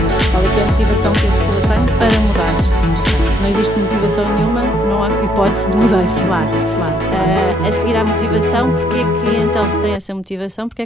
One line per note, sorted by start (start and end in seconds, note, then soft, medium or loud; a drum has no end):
0.00 3.52 F#1 medium
0.00 3.50 A4 medium
0.00 3.51 C#5 medium
0.00 3.50 F#5 medium
0.00 1.62 C#6 medium
0.09 0.19 A3 medium
0.09 0.19 C#4 medium
0.09 0.19 F#4 medium
0.09 0.19 A4 medium
0.09 closed hi-hat soft
0.09 tambourine medium
0.21 0.27 A3 medium
0.21 kick loud
0.21 clap loud
0.21 closed hi-hat medium
0.21 tambourine medium
0.34 0.42 E3 loud
0.34 closed hi-hat soft
0.34 tambourine soft
0.45 0.78 A3 medium
0.45 0.78 C#4 medium
0.45 0.78 F#4 medium
0.45 0.78 A4 loud
0.45 open hi-hat medium
0.57 0.63 A3 medium
0.57 closed hi-hat soft
0.57 tambourine medium
0.69 0.78 E3 loud
0.69 kick loud
0.69 closed hi-hat medium
0.69 tambourine medium
0.81 0.90 A3 medium
0.81 0.90 C#4 medium
0.81 0.90 F#4 medium
0.81 0.90 A4 medium
0.81 closed hi-hat soft
0.81 tambourine soft
0.92 0.98 A3 medium
0.92 open hi-hat loud
1.04 1.13 E3 loud
1.04 closed hi-hat soft
1.04 tambourine medium
1.16 kick loud
1.16 clap loud
1.16 closed hi-hat medium
1.16 tambourine medium
1.28 1.34 A3 medium
1.28 1.43 A3 medium
1.28 1.43 C#4 medium
1.28 1.43 F#4 medium
1.28 1.43 A4 medium
1.28 closed hi-hat soft
1.28 tambourine soft
1.40 1.49 E3 loud
1.40 open hi-hat medium
1.52 closed hi-hat soft
1.52 tambourine medium
1.63 1.70 A3 medium
1.63 1.97 A3 medium
1.63 1.97 C#4 medium
1.63 1.97 F#4 medium
1.63 1.97 A4 loud
1.63 3.52 B5 medium
1.63 kick loud
1.63 closed hi-hat medium
1.63 tambourine medium
1.76 1.85 E3 loud
1.76 kick medium
1.76 closed hi-hat soft
1.76 tambourine soft
1.88 cross-stick medium
1.88 open hi-hat loud
2.00 2.06 A3 medium
2.00 2.09 A3 medium
2.00 2.09 C#4 medium
2.00 2.09 F#4 medium
2.00 2.09 A4 medium
2.00 closed hi-hat soft
2.00 tambourine medium
2.11 2.21 E3 loud
2.11 kick loud
2.11 clap loud
2.11 closed hi-hat medium
2.11 tambourine medium
2.24 closed hi-hat soft
2.24 tambourine soft
2.35 2.41 A3 medium
2.35 2.69 A3 medium
2.35 2.69 C#4 medium
2.35 2.69 F#4 medium
2.35 2.69 A4 medium
2.35 cross-stick medium
2.35 open hi-hat medium
2.48 2.56 E3 loud
2.48 closed hi-hat soft
2.48 tambourine medium
2.59 kick loud
2.59 closed hi-hat medium
2.59 tambourine medium
2.72 2.77 A3 medium
2.72 2.81 A3 medium
2.72 2.81 C#4 medium
2.72 2.81 F#4 medium
2.72 2.81 A4 medium
2.72 closed hi-hat soft
2.72 tambourine soft
2.83 2.92 E3 loud
2.83 open hi-hat loud
2.95 closed hi-hat soft
2.95 tambourine medium
3.06 3.13 A3 medium
3.06 kick loud
3.06 clap loud
3.06 closed hi-hat medium
3.06 tambourine medium
3.18 3.27 E3 loud
3.18 3.34 A3 medium
3.18 3.34 C#4 medium
3.18 3.34 F#4 medium
3.18 3.34 A4 medium
3.18 closed hi-hat soft
3.18 tambourine soft
3.31 open hi-hat medium
3.43 3.49 A3 medium
3.43 closed hi-hat soft
3.43 tambourine medium
3.54 7.33 A1 medium
3.54 3.88 A2 medium
3.54 3.60 A3 medium
3.54 7.32 A3 medium
3.54 3.88 B3 medium
3.54 3.88 C#4 medium
3.54 3.88 E4 medium
3.54 3.97 A4 loud
3.54 3.88 A4 loud
3.54 7.32 C#5 medium
3.54 9.22 E5 medium
3.54 7.32 B5 medium
3.67 3.75 E3 loud
3.91 4.00 A2 medium
3.91 3.96 A3 medium
3.91 4.00 B3 medium
3.91 4.00 C#4 medium
3.91 4.00 E4 medium
3.91 4.00 A4 medium
4.02 4.11 E3 loud
4.02 4.64 G#4 medium
4.26 4.59 A2 medium
4.26 4.32 A3 medium
4.26 4.59 A3 loud
4.26 4.59 B3 medium
4.26 4.59 C#4 medium
4.26 4.59 E4 medium
4.38 4.46 E3 loud
4.62 4.71 A2 medium
4.62 4.68 A3 medium
4.62 4.71 B3 medium
4.62 4.71 C#4 medium
4.62 4.71 E4 medium
4.62 4.71 A4 medium
4.73 4.82 E3 loud
4.73 5.46 A4 medium
4.97 5.03 A3 medium
5.10 5.24 A2 medium
5.10 5.18 E3 loud
5.10 5.24 B3 medium
5.10 5.24 C#4 medium
5.10 5.24 E4 medium
5.10 5.24 A4 medium
5.34 5.39 A3 medium
5.45 5.78 A2 medium
5.45 5.54 E3 loud
5.45 5.78 B3 medium
5.45 5.78 C#4 medium
5.45 5.78 E4 medium
5.45 6.18 F#4 medium
5.45 5.78 A4 loud
5.69 5.75 A3 medium
5.81 5.90 A2 medium
5.81 5.89 E3 loud
5.81 5.90 B3 medium
5.81 5.90 C#4 medium
5.81 5.90 E4 medium
5.81 5.90 A4 medium
6.05 6.10 A3 medium
6.16 6.50 A2 medium
6.16 6.25 E3 loud
6.16 6.50 B3 medium
6.16 6.50 C#4 medium
6.16 7.37 E4 loud
6.16 6.50 E4 medium
6.16 6.50 A4 medium
6.40 6.46 A3 medium
6.53 6.62 A2 medium
6.53 6.61 E3 loud
6.53 6.62 B3 medium
6.53 6.62 C#4 medium
6.53 6.62 E4 medium
6.53 6.62 A4 medium
6.76 6.82 A3 medium
6.88 6.97 E3 loud
7.00 7.15 A2 medium
7.00 7.15 B3 medium
7.00 7.15 C#4 medium
7.00 7.15 E4 medium
7.00 7.15 A4 medium
7.12 7.18 A3 medium
7.24 7.32 E3 loud
7.35 9.96 E2 medium
7.35 7.69 G#3 medium
7.35 7.69 B3 medium
7.35 7.69 E4 medium
7.35 7.69 G#4 loud
7.35 9.96 G#4 medium
7.35 7.84 B4 loud
7.35 9.96 B4 medium
7.35 9.96 B5 medium
7.48 7.53 G#3 medium
7.59 7.68 E3 loud
7.72 7.81 G#3 medium
7.72 7.81 B3 medium
7.72 7.81 E4 medium
7.72 7.81 G#4 medium
7.83 7.89 G#3 medium
7.83 8.56 G#4 loud
7.95 8.04 E3 loud
8.07 8.40 G#3 medium
8.07 8.40 B3 medium
8.07 8.40 E4 medium
8.07 8.40 G#4 loud
8.19 8.25 G#3 medium
8.31 8.40 E3 loud
8.43 8.52 G#3 medium
8.43 8.52 B3 medium
8.43 8.52 E4 medium
8.43 8.52 G#4 medium
8.54 8.60 G#3 medium
8.54 9.17 B4 medium
8.67 8.75 E3 loud
8.91 8.96 G#3 medium
8.91 9.05 G#3 medium
8.91 9.05 B3 medium
8.91 9.05 E4 medium
8.91 9.05 G#4 medium
9.02 9.11 E3 loud
9.26 9.32 G#3 medium
9.26 9.59 G#3 medium
9.26 9.59 B3 medium
9.26 9.59 E4 medium
9.26 9.59 G#4 loud
9.26 9.88 G#4 medium
9.26 9.96 D5 medium
9.38 9.46 E3 loud
9.62 9.68 G#3 medium
9.62 9.71 G#3 medium
9.62 9.71 B3 medium
9.62 9.71 E4 medium
9.62 9.71 G#4 medium
9.73 9.82 E3 loud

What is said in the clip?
Qual é que é a motivação que a pessoa tem para mudar? Okay. Porque se não existe motivação nenhuma, não há hipótese de mudança. Claro, claro. claro. Uh, a seguir à motivação, porque é que então, se tem essa motivação, porque é